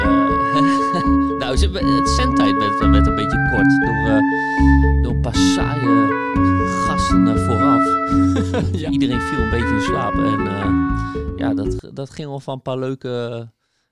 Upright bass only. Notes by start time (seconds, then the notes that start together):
0.05 D3
0.30 D2
1.06 D2
1.57 D2
1.82 C#2
2.07 C#2
2.82 C#2
3.07 C#3
3.33 C#3
3.45 C#2
3.58 C#3
3.83 C#2
4.59 C#2
5.10 C#2
5.35 F#2
5.61 B2
6.36 F#2
6.61 F#3
6.86 F#3
6.98 F#2
7.11 F#3
7.36 F#2
8.12 F#2
8.63 F#2
8.88 E2
9.14 E2
9.39 E2
9.50 E2
9.88 F#2
10.14 E3
10.39 F#2
10.65 E2
10.89 A1
11.15 D2
11.28 F#2
11.66 A1